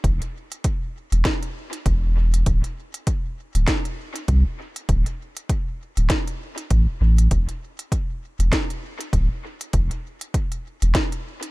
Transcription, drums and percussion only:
0.04 kick, closed hi-hat
0.22 closed hi-hat
0.52 closed hi-hat
0.64 kick, closed hi-hat
1.12 closed hi-hat
1.25 kick, snare, closed hi-hat
1.43 closed hi-hat
1.73 closed hi-hat
1.86 kick, closed hi-hat
2.34 closed hi-hat
2.46 kick, closed hi-hat
2.64 closed hi-hat
2.94 closed hi-hat
3.07 kick, closed hi-hat
3.55 closed hi-hat
3.67 kick, snare, closed hi-hat
3.85 closed hi-hat
4.16 closed hi-hat
4.28 kick, closed hi-hat
4.76 closed hi-hat
4.89 kick, closed hi-hat
5.06 closed hi-hat
5.37 closed hi-hat
5.49 kick, closed hi-hat
5.97 closed hi-hat
6.10 kick, snare, closed hi-hat
6.27 closed hi-hat
6.58 closed hi-hat
6.71 kick, closed hi-hat
7.18 closed hi-hat
7.31 kick, closed hi-hat
7.49 closed hi-hat
7.79 closed hi-hat
7.92 kick, closed hi-hat
8.40 closed hi-hat
8.52 kick, snare, closed hi-hat
8.70 closed hi-hat
9.01 closed hi-hat
9.13 kick, closed hi-hat
9.61 closed hi-hat
9.73 kick, closed hi-hat
9.91 closed hi-hat
10.21 closed hi-hat
10.34 kick, closed hi-hat
10.52 closed hi-hat
10.82 closed hi-hat
10.95 kick, snare, closed hi-hat
11.12 closed hi-hat
11.43 closed hi-hat

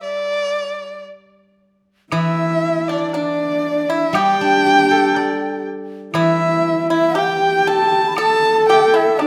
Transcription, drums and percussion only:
2.12 high woodblock
3.13 low woodblock
4.14 high woodblock
5.15 low woodblock
6.14 high woodblock
7.14 low woodblock
8.17 high woodblock
9.19 high woodblock, low woodblock

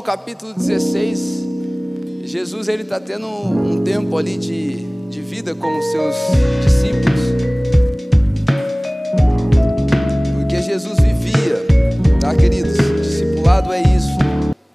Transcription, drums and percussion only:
6.33 kick, closed hi-hat, crash
6.53 closed hi-hat
6.67 kick, closed hi-hat
6.93 closed hi-hat
7.03 closed hi-hat
7.07 finger snap, snare
7.25 closed hi-hat
7.39 closed hi-hat
7.65 closed hi-hat
7.72 kick, closed hi-hat
7.99 closed hi-hat
8.12 kick, closed hi-hat
8.36 closed hi-hat
8.47 finger snap, snare, closed hi-hat
8.69 closed hi-hat
8.84 closed hi-hat
9.05 closed hi-hat
9.18 kick, closed hi-hat
9.38 closed hi-hat
9.52 kick, closed hi-hat
9.78 closed hi-hat
9.88 finger snap, closed hi-hat
9.92 snare
10.10 closed hi-hat
10.25 closed hi-hat
10.50 closed hi-hat
10.58 closed hi-hat
10.85 closed hi-hat
10.98 kick, closed hi-hat
11.22 closed hi-hat
11.33 finger snap, snare, closed hi-hat
11.55 closed hi-hat
11.69 kick, closed hi-hat
11.91 closed hi-hat
12.04 kick, closed hi-hat
12.25 closed hi-hat
12.38 kick, closed hi-hat
12.65 closed hi-hat
12.75 finger snap, closed hi-hat
12.79 snare
12.97 closed hi-hat
13.12 closed hi-hat
13.37 closed hi-hat
13.44 kick, closed hi-hat
13.72 closed hi-hat
13.84 kick, closed hi-hat
14.08 closed hi-hat
14.19 finger snap, snare, closed hi-hat
14.42 closed hi-hat

